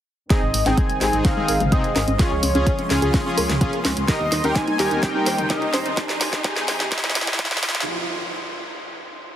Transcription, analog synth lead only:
0.30 D#5
0.66 G5
0.77 G#5
1.25 F5
1.72 D#5
2.19 C#5
4.09 D#5
4.44 G5
4.56 G#5
5.03 G5
5.50 D#5

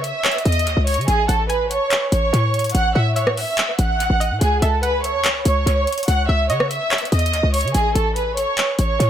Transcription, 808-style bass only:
Already playing: C#3
0.45 E2
0.66 D#2
0.77 C#2
0.98 C#3
1.08 A1
1.29 A1
2.12 A1
2.33 A2
2.75 A1
2.95 A2
3.79 A1
4.10 A1
4.31 A2
4.41 C#2
4.62 C#2
5.14 E2
5.30 C#2
5.46 C#2
5.66 C#2
6.08 C#2
6.29 C#2
6.50 C#3
7.12 E2
7.33 D#2
7.43 C#2
7.64 C#3
7.75 A1
7.95 A1
8.79 A1
9.00 A2

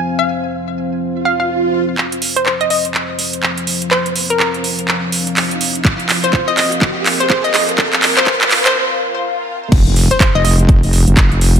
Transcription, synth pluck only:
0.19 F5
1.25 F5
1.40 F5
2.36 C5
2.46 C5
2.61 D#5
2.71 D#5
3.91 C5
4.30 A#4
4.40 A#4
6.24 C5
6.33 C5
6.48 D#5
6.57 D#5
7.20 C5
7.30 C5
7.44 D#5
7.54 D#5
8.17 C5
8.66 C5
10.11 C5
10.21 C5
10.35 D#5
10.45 D#5

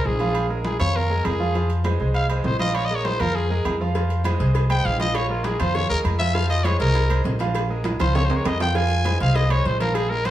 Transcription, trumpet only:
0.06 G#4
0.65 G#4
0.80 C#5
0.96 A#4
1.25 G#4
2.15 F5
2.29 G#4
2.45 C5
2.59 D#5
2.75 C#5
2.85 D#5
2.95 C#5
3.05 C5
3.20 A#4
3.35 G#4
4.70 G5
4.85 F5
5.00 D#5
5.15 C#5
5.30 F4
5.45 G#4
5.60 C5
5.75 C#5
5.89 A#4
6.19 E5
6.35 F5
6.50 D#5
6.64 C#5
6.79 A#4
8.00 C5
8.15 C#5
8.25 C5
8.36 C#5
8.46 D#5
8.61 G5
8.76 G#5
9.21 F5
9.35 D#5
9.51 C#5
9.66 C5
9.80 A#4
9.94 G#4
10.10 A#4
10.25 C5

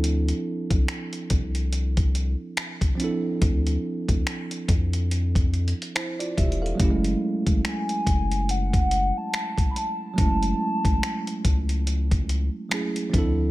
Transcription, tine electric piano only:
Already playing: F3 C4 D4 E4 A4
2.95 F3 C4
3.00 D4 E4
3.04 A4
5.95 E4 C5
6.19 F4 D5
6.37 G4 E5
6.62 A4 F5
6.75 F#3 A3
6.80 C#4 E4
6.84 G4
6.90 G#3
10.14 F#3 A3
10.18 C#4 E4
10.22 G#3
12.69 F#3 A3 C#4 E4
12.74 G#4
13.10 F3 C4
13.14 D4 E4
13.18 A4

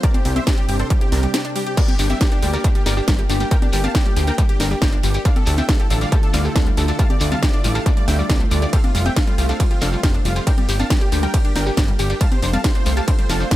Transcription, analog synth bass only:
0.25 C2
0.69 G1
1.12 C2
1.99 G1
2.43 D2
2.86 G1
3.08 G1
3.30 G1
3.73 G1
4.17 D2
4.60 G1
4.82 G1
5.03 G1
5.47 D2
5.90 A1
6.34 D2
6.56 D2
6.77 D2
7.21 D2
7.64 A1
8.08 D2
8.29 C2
8.51 D2
8.95 F1
9.38 C2
9.82 F1
10.03 F1
10.25 F1
10.69 G1
11.12 D2
11.56 G1
11.77 G1
11.99 G1
12.43 F1
12.86 C2
13.29 F1
13.51 F1

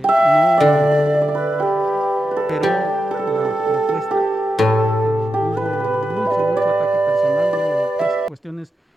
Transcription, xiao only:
0.12 E5
0.60 D5
1.36 B4
1.63 G4
2.40 A4
2.63 G4
3.14 A4 B4
4.12 G4
4.61 A4 B4
5.34 G4 A4
5.57 B4
6.27 D5 E5
6.53 D5
7.99 E5

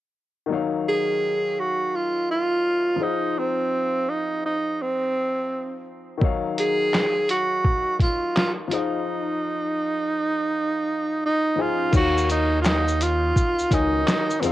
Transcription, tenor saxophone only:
0.88 G#4
1.60 F#4
1.95 F4
2.31 F4
3.03 D#4
3.39 C4
4.09 D#4
4.46 D#4
4.82 C4
6.60 G#4
7.31 F#4
8.02 F4
8.38 F4
8.69 F4
8.74 D#4
11.25 D#4
11.61 F4
11.96 F#4
12.31 D#4
12.62 F4
12.67 D#4
13.02 F4
13.74 D#4
14.41 B3
14.45 C4

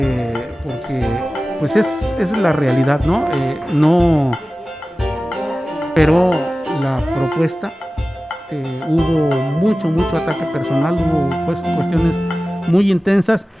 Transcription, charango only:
0.02 A4 D5 F5
0.18 D5 F5
0.34 A4 D5 F5
0.52 D5 F5
0.68 A4 D5 F5
0.85 D5 F5
1.01 E4 G4 C5 E5 G5
1.18 E4 C5 G5
1.34 E4 G4 C5 E5 G5
1.51 E4 C5 G5
1.68 E4 C5 E5 G5
1.84 E4 C5 G5
2.01 E4 G4 C5 E5 G5
2.18 E4 C5 G5
2.35 E4 G4 C5 E5 G5
2.51 E4 C5 G5
2.67 E4 G4 C5 E5 G5
2.83 E4 C5 G5
3.00 A4 C5 F5
3.17 C5 F5
3.34 A4 C5 F5
3.50 C5 F5
3.66 A4 C5 F5
3.84 C5 F5
3.99 A4 C5 F5
4.15 C5 F5
4.32 A4 C5 F5
4.49 C5 F5
4.65 A4 C5 F5
4.82 C5 F5
4.99 G4 A#4 D5 G5 A#5
5.16 A#4 D5 A#5
5.32 G4 A#4 D5 G5 A#5
5.49 A#4 D5 A#5
5.65 A#4 D5 G5 A#5
5.83 A#4 D5 A#5
5.98 G4 A#4 D5 G5 A#5
6.15 A#4 D5 A#5
6.31 G4 A#4 D5 G5 A#5
6.48 A#4 D5 A#5
6.65 G4 A#4 D5 G5 A#5
6.82 A#4 D5 A#5
6.99 A4 C5 F5
7.16 C5 F5
7.31 A4 C5 F5
7.48 C5 F5
7.64 A4 C5 F5
7.80 C5 F5
7.97 A4 C5 F5
8.14 C5 F5
8.31 A4 C5 F5
8.48 C5 F5
8.64 A4 C5 F5
8.81 C5 F5
8.97 E4 G4 C5 E5 C6
9.15 E4 E5 C6
9.31 E4 G4 C5 E5 C6
9.48 E4 E5 C6
9.65 E4 C5 E5 C6
9.82 E4 E5 C6
9.99 E4 G4 C5 E5 C6
10.14 E4 E5 C6
10.30 E4 G4 C5 E5 C6
10.47 E4 E5 C6
10.63 E4 G4 C5 E5 C6
10.80 E4 E5 C6
10.97 A4 C5 F5
11.13 C5 F5
11.30 A4 C5 F5
11.48 C5 F5
11.63 A4 C5 F5
11.79 C5 F5
11.97 A4 C5 F5
12.13 C5 F5
12.30 A4 C5 F5
12.46 C5 F5
12.62 A4 C5 F5

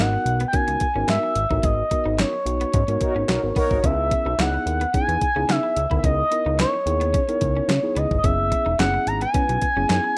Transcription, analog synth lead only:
0.00 F#5
0.48 G5
0.55 G#5
1.10 E5
1.64 D#5
2.20 C#5
3.58 C#5
3.85 E5
4.40 F#5
4.95 G#5
5.50 E5
5.99 E5
6.04 D#5
6.60 C#5
7.97 D#5
8.18 D#5
8.25 E5
8.79 F#5
9.07 A#5
9.22 G#5

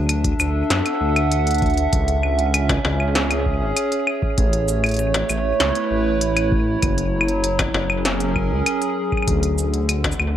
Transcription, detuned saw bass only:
Already playing: D2
0.40 D2
0.70 F#2
1.01 D2
1.93 C#2
2.85 C#2
3.61 G#1
4.38 A1
5.29 A1
5.60 C#2
5.91 A1
6.83 F#1
7.74 F#1
8.51 C#2
9.27 D2
10.19 D2

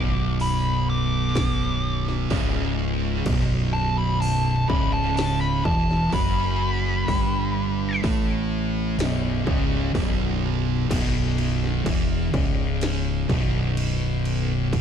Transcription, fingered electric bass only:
Already playing: B0
2.30 C#1
3.26 B0
4.70 C#1
5.65 E1
6.12 F#1
7.08 G1
8.04 A1
8.98 B0
9.47 C#1
9.95 B0
10.91 B0
11.86 E1
12.34 C#1
13.29 B0

